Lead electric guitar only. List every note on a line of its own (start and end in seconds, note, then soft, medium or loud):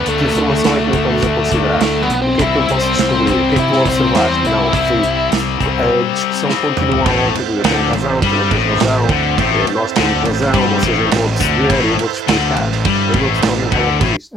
0.08 1.80 A3 medium
1.82 2.02 A3 medium
2.02 2.21 B3 medium
2.22 2.41 C4 medium
2.41 2.71 E4 medium
2.72 3.29 C4 medium
3.30 3.59 C4 medium
3.59 3.88 E4 medium
3.87 4.47 C4 medium
4.47 5.29 E4 medium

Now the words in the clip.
Que informação é que não estamos a considerar? Yeah. O que é que eu posso descobrir? O que é que tu observaste? Não, foi. A discussão continua à volta do eu tenho razão, tu não tens razão, eh, nós temos razão, vocês não estão a perceber, eu vou-te explicar. E andou totalmente à volta disto.